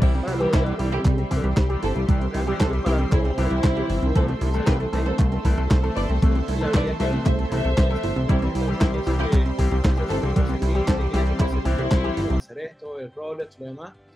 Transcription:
0.01 C2 E3 G3 C4 E4 G4 C5 E5 C6, kick, closed hi-hat, crash
0.15 G3 C4, closed hi-hat
0.28 C2 G3 E4, open hi-hat
0.40 E3 G3 C4 G4, closed hi-hat
0.53 C2 C4 E4 C5, kick, snare, clap, closed hi-hat
0.66 G3 G4, closed hi-hat
0.79 C2 E3 G3 C4 E4 G4, open hi-hat
0.92 C4 E4 G4, closed hi-hat
1.05 C2 G3, kick, clap, closed hi-hat
1.18 G3 C4, closed hi-hat
1.31 C2 E3 G3 C4 E4 G4, kick, open hi-hat
1.44 C2 G3 G4
1.57 C2 G3 C5, kick, snare, clap, closed hi-hat
1.69 E3 G3 C4 G4, closed hi-hat
1.83 G1 C4 E4 A4, open hi-hat
1.96 C2 G3 C4, closed hi-hat
2.08 C2 E3 G3 C4 G4, kick, closed hi-hat
2.21 C4, closed hi-hat
2.34 C2 G3 E4, open hi-hat
2.47 E3 G3 C4 G4, closed hi-hat
2.60 C2 C4 A4 C5, kick, snare, clap, closed hi-hat
2.73 G3 G4, closed hi-hat
2.86 C2 E3 G3 C4 E4 G4, snare, open hi-hat
2.99 G3 C4, closed hi-hat
3.12 C2 G3 C4 E4, kick, clap, closed hi-hat
3.25 G3 C4, closed hi-hat
3.37 C2 E3 G3 C4 E4 G4, open hi-hat
3.51 C2 G4, closed hi-hat
3.64 C2 C5, kick, snare, clap, closed hi-hat
3.76 E3 G3 C4 G4, closed hi-hat
3.90 G1 E4, open hi-hat
4.03 C2 C4, closed hi-hat
4.15 C2 E3 A3 C4 A4 C6, kick, closed hi-hat
4.28 A3 C4, closed hi-hat
4.41 C2 A3 E4, open hi-hat
4.54 E3 A3 C4 A4, closed hi-hat
4.67 C2 G4 B4 C5, kick, snare, clap, closed hi-hat
4.80 A3 A4, closed hi-hat
4.93 C2 E3 A3 C4 E4 A4, open hi-hat
5.06 C4 A4 C5, closed hi-hat
5.19 C2 A3, kick, clap, closed hi-hat
5.32 A3 C4, closed hi-hat
5.44 C2 E3 A3 C4 E4 A4, kick, open hi-hat
5.58 C2 A3 A4, closed hi-hat
5.71 C2 A3 C5, kick, snare, clap, closed hi-hat
5.83 E3 A3 C4 A4, closed hi-hat
5.96 G1 E4 B4 D5, open hi-hat
6.09 C2 A3 C4, closed hi-hat
6.22 C2 E3 A3 C4 A4, kick, closed hi-hat
6.35 C4, closed hi-hat
6.48 C2 A3 E4, open hi-hat
6.61 E3 A3 C4 A4, closed hi-hat
6.74 C2 B4 C5 D5, kick, snare, clap, closed hi-hat
6.87 A3 A4, closed hi-hat
7.00 C2 E3 A3 C4 E4 A4 C5 E5, snare, open hi-hat
7.13 A3 C4, closed hi-hat
7.26 C2 A3 C5 E5, kick, clap, closed hi-hat
7.39 A3 C4, closed hi-hat
7.51 C2 E3 A3 C4 E4 A4 C5 E5, open hi-hat
7.65 C2 A4, closed hi-hat
7.78 C2 C5, kick, snare, clap, closed hi-hat
7.90 E3 A3 C4 A4, closed hi-hat
8.03 G1 E4, open hi-hat
8.16 C2 C4, closed hi-hat
8.29 C2 E3 G3 C4 E4 G4, kick, closed hi-hat
8.42 G3 C4, closed hi-hat
8.55 C2 G3 E4, open hi-hat
8.68 E3 G3 C4 G4
8.81 C2 C4 E4 C5, kick, snare, clap, closed hi-hat
8.94 G3 G4, closed hi-hat
9.07 C2 E3 G3 C4 E4 G4, open hi-hat
9.20 C4 E4 G4, closed hi-hat
9.33 C2 G3, kick, clap, closed hi-hat
9.45 G3 C4, closed hi-hat
9.58 C2 E3 G3 C4 E4 G4, kick, open hi-hat
9.71 C2 G3 G4
9.84 C2 G3 C5, kick, snare, clap, closed hi-hat
9.97 E3 G3 C4 G4, closed hi-hat
10.10 G1 C4 E4 A4, open hi-hat
10.23 C2 G3 C4, closed hi-hat
10.36 C2 E3 G3 C4 G4, kick, closed hi-hat
10.49 C4, closed hi-hat
10.62 C2 G3 E4, open hi-hat
10.75 E3 G3 C4 G4, closed hi-hat
10.88 C2 C4 A4 C5, kick, snare, clap, closed hi-hat
11.01 G3 G4, closed hi-hat
11.13 C2 E3 G3 C4 E4 G4, snare, open hi-hat
11.27 G3 C4, closed hi-hat
11.39 C2 G3 C4 E4, kick, clap, closed hi-hat
11.53 G3 C4, closed hi-hat
11.65 C2 E3 G3 C4 E4 G4, open hi-hat
11.78 C2 G4, closed hi-hat
11.91 C2 C5, kick, snare, clap, closed hi-hat
12.04 E3 G3 C4 G4, closed hi-hat
12.17 G1 E4, open hi-hat
12.30 C2 C4, closed hi-hat

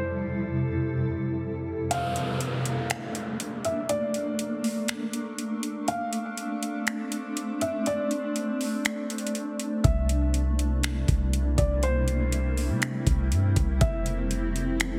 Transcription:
Already playing: F2 C3 G3 E4 A4 C5
1.91 A3 A#3 D4 F5, closed hi-hat, downlifter
2.16 closed hi-hat
2.41 closed hi-hat
2.65 closed hi-hat
2.90 finger snap, closed hi-hat
3.15 closed hi-hat
3.40 closed hi-hat
3.65 E5, closed hi-hat
3.89 D5, closed hi-hat
4.14 closed hi-hat
4.39 closed hi-hat
4.64 open hi-hat
4.88 finger snap, closed hi-hat
5.13 closed hi-hat
5.38 closed hi-hat
5.63 closed hi-hat
5.88 C4 F5, closed hi-hat
6.13 closed hi-hat
6.37 closed hi-hat
6.63 closed hi-hat
6.87 finger snap, closed hi-hat
7.12 closed hi-hat
7.37 closed hi-hat
7.61 E5, closed hi-hat
7.86 D5, closed hi-hat
8.11 closed hi-hat
8.36 closed hi-hat
8.61 open hi-hat
8.85 finger snap, closed hi-hat
9.10 closed hi-hat
9.18 closed hi-hat
9.27 closed hi-hat
9.35 closed hi-hat
9.59 closed hi-hat
9.84 C2 C3 G3 A#3 E4 E5, kick, closed hi-hat
10.09 closed hi-hat
10.34 closed hi-hat
10.59 closed hi-hat
10.83 finger snap, closed hi-hat
11.08 C2, kick, closed hi-hat
11.33 closed hi-hat
11.58 C2 D5, kick, closed hi-hat
11.83 C4 C5, closed hi-hat
12.08 closed hi-hat
12.32 closed hi-hat
12.57 open hi-hat
12.70 C3
12.82 finger snap, closed hi-hat
13.07 C2, kick, closed hi-hat
13.32 G2, closed hi-hat
13.56 C2, kick, closed hi-hat
13.81 F1 F3 G4 A4 E5, kick, closed hi-hat
14.06 closed hi-hat
14.31 closed hi-hat
14.56 closed hi-hat
14.80 finger snap, closed hi-hat

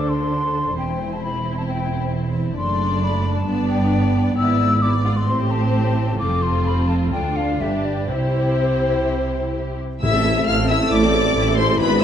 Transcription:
Already playing: D2 D3 D4 A4 C5 D6
0.09 C6
0.78 E1 E2 C4 E4 G5
1.13 A5
1.23 B5
1.58 A5
1.68 G5
2.57 F#1 F#2 A3 D4 D5 C6
3.03 B5
3.36 A5
3.47 G1 G2 B3 D4 D5
3.70 G5
4.37 G#1 G#2 B3 E4 D5 E6
4.82 B3 E4 D5 D6
5.05 F4
5.17 C6
5.28 A1 A2 C4 G4 C5
5.51 A5
6.19 F1 F2 C4 F4 A4 D6
6.43 C6
6.66 B5
6.89 A5
7.12 D2 D4 F4 A4 G5
7.36 F5
7.60 G1 G2 D4 G4 B4 E5
7.85 D5
8.08 C2 C3 E4 G4 C5
10.02 A1 A2 E3 A3 C4 E4 E5 E6
10.14 C4 A4
10.25 A3 E4
10.36 C4 A4
10.47 A1 A2 A3 E4 F5 F6
10.59 C4 A4
10.70 A3 E4 E5 E6
10.81 C4 A4
10.91 A1 A2 A3 E4 D5 D6
11.03 C4 A4
11.14 A3 E4
11.25 C4 A4
11.35 A1 A2 A3 E4
11.47 C4 A4
11.57 A3 E4 C5 C6
11.68 C4 A4
11.79 G#1 G#2 G#3 B3 E4 B4 B5
11.90 B3 D4

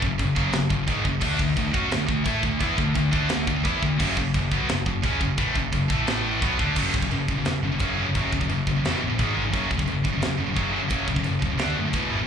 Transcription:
0.02 F#1 F#2 C#3, kick
0.19 F#1 F#2 C#3, kick, china
0.36 F#1 F#2 C#3 F#3, kick
0.53 F#1 F#2 C#3, snare, china
0.70 F#1 F#2 C#3, kick
0.88 G#1 G#2 D#3 G#3, kick, china
1.05 F#1 F#2 C#3, kick
1.21 D2 D3 A3 D4, kick, china, crash
1.39 D2 D3 A3, kick
1.57 D2 D3 A3, kick, china
1.73 F#2 F#3 C#4 F#4, kick
1.90 D2 D3 A3, snare, china
2.09 D2 D3 A3, kick
2.25 A2 A3 E4 A4, kick, china
2.43 D2 D3 A3, kick
2.60 E2 E3 B3 E4, kick, china
2.78 D2 D3 A3, kick
2.95 D2 D3 A3, kick, china
3.12 D2 D3 A3 D4, kick
3.29 D2 D3 A3, snare, china
3.47 D2 D3 A3, kick
3.64 E2 E3 B3 E4, kick, china
3.81 D2 D3 A3, kick
3.98 F#1 F#2 C#3 F#3, kick, crash, china
4.17 F#1 F#2 C#3, kick
4.34 F#1 F#2 C#3, kick, china
4.52 B1 B2 F#3 B3, kick
4.69 F#1 F#2 C#3, snare, china
4.86 F#1 F#2 C#3, kick
5.04 C#2 C#3 G#3 C#4, kick, china
5.21 F#1 F#2 C#3, kick
5.38 A1 A2 E3 A3, kick, china
5.55 F#1 F#2 C#3, kick
5.73 F#1 F#2 C#3, kick, china
5.90 A1 A2 E3 A3, kick
6.07 snare, china
6.42 B1 B2 F#3 B3, kick, china
6.59 D2 D3 A3 D4, kick
6.76 F#1 F#2 C#3 F#3, kick, crash, china
6.94 B1 F#2 C#3, kick
7.02 F#2 C#3, kick
7.11 F#1 F#2 C#3, china
7.28 F#1 F#2 C#3, kick
7.38 F#2 C#3
7.45 E1 F#2 C#3, snare, china
7.63 F#1 F#2 C#3
7.72 F#2 C#3
7.79 F#1 F#2 C#3 F#3, kick, china
7.99 F#2 C#3 F#3
8.07 F#2 C#3
8.15 F#1 F#2 C#3 F#3, kick, china
8.33 C#2 F#2 C#3, kick
8.41 F#2 C#3, kick
8.49 F#1 F#2 C#3, china
8.67 F#1 F#2 C#3, kick
8.78 F#2 C#3
8.85 E1 E2 B2 E3, snare, china
9.02 A1 E2 B2
9.10 E2 B2
9.19 G#1 G#2 D#3 G#3, kick, china
9.36 G#1 G#2 D#3 G#3
9.46 G#2 D#3
9.53 F#1 F#2 C#3 F#3, kick, china
9.70 B1 F#2 C#3, kick
9.79 F#2 C#3, kick
9.87 F#1 F#2 C#3, china
10.05 F#1 F#2 C#3, kick
10.15 F#2 C#3
10.21 E1 F#2 C#3, snare, china
10.39 F#1 F#2 C#3
10.48 F#2 C#3
10.56 F#1 F#2 C#3 F#3, kick, china
10.72 F#2 C#3 F#3
10.82 F#2 C#3
10.90 F#1 F#2 C#3 F#3, kick, china
11.06 C#2 F#2 C#3, kick
11.11 F#2 C#3
11.16 F#2 C#3, kick
11.24 F#1 F#2 C#3, china
11.39 C#2 F#2 C#3, kick
11.46 F#2 C#3
11.52 F#2 C#3
11.59 D2 D3 A3 D4, snare, china
11.79 F#2 D3 A3
11.87 D3 A3
11.93 E1 E2 B2 E3, kick, china
12.12 G#1 E2 B2 E3
12.20 E2 B2

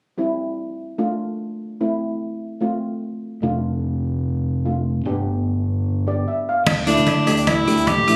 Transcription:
0.18 G3 C4 E4
0.98 A3 D4 F4
1.81 A3 C4 E4
2.61 A3 C4 F4
3.42 F1 A3 D4 F4
4.65 A3 D4 F4
5.05 G1 B3 D4 G4
6.07 B3 D4 G4 D5
6.28 E5
6.49 F5
6.66 D2, kick, crash, cowbell
6.87 A3 D4 E4, cross-stick, closed hi-hat
6.97 D3 A3 D4 E4, closed hi-hat
7.06 kick, closed hi-hat, cowbell
7.27 D2 A3 D4 G4, closed hi-hat, cowbell
7.37 closed hi-hat
7.47 E4, kick, closed hi-hat, cowbell
7.68 D2 A3 D4 G4, cross-stick, closed hi-hat
7.77 closed hi-hat
7.87 G4, kick, closed hi-hat, cowbell
7.98 A1
8.08 A3 D4 E4, cross-stick, closed hi-hat

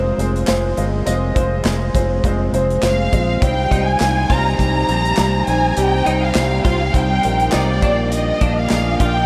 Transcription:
Already playing: F1 G#3 C4 F4 G#4 A#4 C5
0.18 F1 G#3 C4 F4 C5, closed hi-hat
0.36 closed hi-hat
0.47 F1 G#3 C4 F4 C5, snare, clap, closed hi-hat
0.77 G1 G#3 C4 F4 D#5, closed hi-hat
1.06 F1 G#3 C4 F4 D#5, closed hi-hat
1.35 F1 G#3 C4 F4 C5, kick, closed hi-hat
1.65 F1 G#3 C4 F4 G#4, snare, clap, closed hi-hat
1.95 F1 G#3 C4 F4 C5, kick, closed hi-hat
2.24 F1 G#3 C4 F4 C5, kick, closed hi-hat
2.53 F1 G#3 C4 F4 C5, closed hi-hat
2.71 closed hi-hat
2.83 F1 G#3 C4 F4 C5 F5, snare, clap, closed hi-hat
3.13 A#1 G#3 C4 F4 D#5, kick, closed hi-hat
3.42 C2 C3 G3 C4 D#4 C5 G5, kick, closed hi-hat
3.70 C2 G3 C4 D#4 C5, kick, closed hi-hat
3.89 G#5
4.00 C2 G3 C4 D#4 C5, snare, clap, closed hi-hat
4.30 C2 G3 C4 D#4 F4 C5 A#5, kick, closed hi-hat
4.58 C2 G3 C4 D#4 G4 A#5, kick, closed hi-hat
4.88 A#1 G3 C4 D#4 C5, closed hi-hat
5.05 closed hi-hat
5.17 C2 G3 C4 D#4 C5, snare, clap, closed hi-hat
5.47 A#1 G3 C4 D#4 C5 G#5, closed hi-hat
5.77 C2 C3 G3 C4 D#4 G4 G5, closed hi-hat
6.06 C2 G3 C4 D#4 C5, closed hi-hat
6.23 F5
6.35 C2 G3 C4 D#4 C5, snare, clap, closed hi-hat
6.64 C2 G3 C4 D#4 F4 C5 F5, kick, snare, closed hi-hat
6.93 C2 G3 C4 D#4 C5 G5, kick, closed hi-hat
7.23 A#1 G3 C4 D#4 A#4, closed hi-hat
7.40 closed hi-hat
7.52 C2 G3 C4 D#4 C5 D5, snare, clap, closed hi-hat
7.82 A#1 A#2 A#3 D4 F4 C#5, kick, closed hi-hat
7.89 D5
8.12 D#5, closed hi-hat
8.41 A#1 A#3 D4 F4 F5, kick, closed hi-hat
8.58 F5
8.70 A#1 A#3 D4 F4 G#4, snare, clap, closed hi-hat
9.00 A#1 A#3 D4 F4 D5 G5, kick, closed hi-hat

